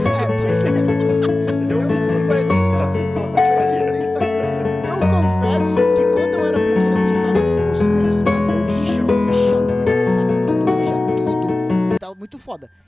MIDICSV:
0, 0, Header, 1, 2, 480
1, 0, Start_track
1, 0, Tempo, 821918
1, 26, Time_signature, 3, 2, 24, 8
1, 1466, Tempo, 891530
1, 1946, Tempo, 819672
1, 2426, Tempo, 788436
1, 4346, Tempo, 894188
1, 4826, Tempo, 804290
1, 6266, Tempo, 829876
1, 7014, End_track
2, 0, Start_track
2, 0, Title_t, "Nylon-string guitar"
2, 0, Program_c, 0, 24
2, 30, Note_on_c, 0, 45, 48
2, 31, Note_on_c, 0, 73, 66
2, 166, Note_on_c, 0, 57, 39
2, 284, Note_on_c, 0, 52, 40
2, 397, Note_on_c, 0, 61, 44
2, 490, Note_off_c, 0, 73, 0
2, 514, Note_on_c, 0, 64, 40
2, 515, Note_on_c, 0, 69, 61
2, 629, Note_off_c, 0, 61, 0
2, 636, Note_on_c, 0, 61, 39
2, 744, Note_off_c, 0, 64, 0
2, 751, Note_on_c, 0, 64, 42
2, 853, Note_off_c, 0, 61, 0
2, 860, Note_on_c, 0, 61, 37
2, 873, Note_off_c, 0, 57, 0
2, 983, Note_off_c, 0, 52, 0
2, 990, Note_on_c, 0, 52, 39
2, 1105, Note_on_c, 0, 57, 39
2, 1202, Note_off_c, 0, 69, 0
2, 1213, Note_off_c, 0, 52, 0
2, 1220, Note_on_c, 0, 52, 45
2, 1335, Note_off_c, 0, 57, 0
2, 1342, Note_on_c, 0, 57, 37
2, 1445, Note_off_c, 0, 45, 0
2, 1460, Note_on_c, 0, 73, 73
2, 1465, Note_off_c, 0, 52, 0
2, 1465, Note_off_c, 0, 57, 0
2, 1465, Note_off_c, 0, 61, 0
2, 1465, Note_on_c, 0, 42, 58
2, 1469, Note_off_c, 0, 64, 0
2, 1582, Note_on_c, 0, 49, 42
2, 1700, Note_on_c, 0, 57, 46
2, 1818, Note_on_c, 0, 64, 46
2, 1924, Note_off_c, 0, 73, 0
2, 1928, Note_off_c, 0, 64, 0
2, 1930, Note_on_c, 0, 78, 70
2, 1934, Note_on_c, 0, 69, 47
2, 2059, Note_on_c, 0, 64, 45
2, 2172, Note_off_c, 0, 69, 0
2, 2179, Note_on_c, 0, 69, 44
2, 2291, Note_off_c, 0, 64, 0
2, 2298, Note_on_c, 0, 64, 45
2, 2307, Note_off_c, 0, 49, 0
2, 2398, Note_off_c, 0, 78, 0
2, 2407, Note_off_c, 0, 57, 0
2, 2414, Note_on_c, 0, 57, 42
2, 2419, Note_on_c, 0, 76, 72
2, 2551, Note_on_c, 0, 49, 43
2, 2677, Note_off_c, 0, 57, 0
2, 2684, Note_on_c, 0, 57, 46
2, 2792, Note_off_c, 0, 49, 0
2, 2799, Note_on_c, 0, 49, 39
2, 2884, Note_off_c, 0, 42, 0
2, 2886, Note_off_c, 0, 76, 0
2, 2904, Note_off_c, 0, 64, 0
2, 2904, Note_off_c, 0, 69, 0
2, 2907, Note_on_c, 0, 42, 55
2, 2908, Note_on_c, 0, 75, 81
2, 2913, Note_off_c, 0, 49, 0
2, 2916, Note_off_c, 0, 57, 0
2, 3035, Note_on_c, 0, 54, 43
2, 3160, Note_on_c, 0, 57, 47
2, 3264, Note_on_c, 0, 63, 52
2, 3357, Note_off_c, 0, 75, 0
2, 3367, Note_on_c, 0, 71, 66
2, 3370, Note_on_c, 0, 69, 49
2, 3484, Note_off_c, 0, 63, 0
2, 3492, Note_on_c, 0, 63, 47
2, 3604, Note_off_c, 0, 69, 0
2, 3611, Note_on_c, 0, 69, 50
2, 3732, Note_off_c, 0, 63, 0
2, 3737, Note_off_c, 0, 54, 0
2, 3740, Note_on_c, 0, 63, 48
2, 3840, Note_off_c, 0, 57, 0
2, 3847, Note_on_c, 0, 57, 48
2, 3968, Note_on_c, 0, 54, 44
2, 4065, Note_off_c, 0, 71, 0
2, 4082, Note_off_c, 0, 57, 0
2, 4089, Note_on_c, 0, 57, 50
2, 4197, Note_off_c, 0, 54, 0
2, 4204, Note_on_c, 0, 54, 41
2, 4321, Note_off_c, 0, 42, 0
2, 4329, Note_on_c, 0, 40, 58
2, 4331, Note_on_c, 0, 68, 84
2, 4338, Note_off_c, 0, 54, 0
2, 4343, Note_off_c, 0, 57, 0
2, 4344, Note_off_c, 0, 69, 0
2, 4349, Note_off_c, 0, 63, 0
2, 4451, Note_on_c, 0, 47, 39
2, 4575, Note_on_c, 0, 56, 48
2, 4702, Note_on_c, 0, 64, 48
2, 4799, Note_off_c, 0, 68, 0
2, 4813, Note_off_c, 0, 56, 0
2, 4819, Note_on_c, 0, 56, 47
2, 4824, Note_on_c, 0, 73, 86
2, 4947, Note_off_c, 0, 64, 0
2, 4955, Note_on_c, 0, 64, 52
2, 5063, Note_off_c, 0, 56, 0
2, 5070, Note_on_c, 0, 56, 45
2, 5187, Note_off_c, 0, 47, 0
2, 5188, Note_off_c, 0, 64, 0
2, 5195, Note_on_c, 0, 64, 45
2, 5294, Note_off_c, 0, 73, 0
2, 5306, Note_off_c, 0, 56, 0
2, 5312, Note_on_c, 0, 56, 47
2, 5314, Note_on_c, 0, 71, 67
2, 5427, Note_on_c, 0, 47, 41
2, 5536, Note_off_c, 0, 56, 0
2, 5543, Note_on_c, 0, 56, 49
2, 5663, Note_off_c, 0, 47, 0
2, 5670, Note_on_c, 0, 47, 46
2, 5762, Note_off_c, 0, 40, 0
2, 5771, Note_off_c, 0, 47, 0
2, 5774, Note_off_c, 0, 71, 0
2, 5778, Note_on_c, 0, 47, 56
2, 5779, Note_on_c, 0, 69, 80
2, 5787, Note_off_c, 0, 56, 0
2, 5795, Note_off_c, 0, 64, 0
2, 5896, Note_on_c, 0, 54, 40
2, 6030, Note_on_c, 0, 57, 50
2, 6144, Note_on_c, 0, 63, 47
2, 6239, Note_off_c, 0, 69, 0
2, 6250, Note_off_c, 0, 57, 0
2, 6257, Note_on_c, 0, 57, 45
2, 6259, Note_on_c, 0, 66, 68
2, 6367, Note_off_c, 0, 63, 0
2, 6374, Note_on_c, 0, 63, 44
2, 6489, Note_off_c, 0, 57, 0
2, 6496, Note_on_c, 0, 57, 44
2, 6597, Note_off_c, 0, 63, 0
2, 6604, Note_on_c, 0, 63, 43
2, 6616, Note_off_c, 0, 54, 0
2, 6723, Note_off_c, 0, 57, 0
2, 6730, Note_on_c, 0, 57, 43
2, 6853, Note_on_c, 0, 54, 42
2, 6959, Note_off_c, 0, 66, 0
2, 6967, Note_off_c, 0, 57, 0
2, 6974, Note_on_c, 0, 57, 46
2, 7014, Note_off_c, 0, 47, 0
2, 7014, Note_off_c, 0, 54, 0
2, 7014, Note_off_c, 0, 57, 0
2, 7014, Note_off_c, 0, 63, 0
2, 7014, End_track
0, 0, End_of_file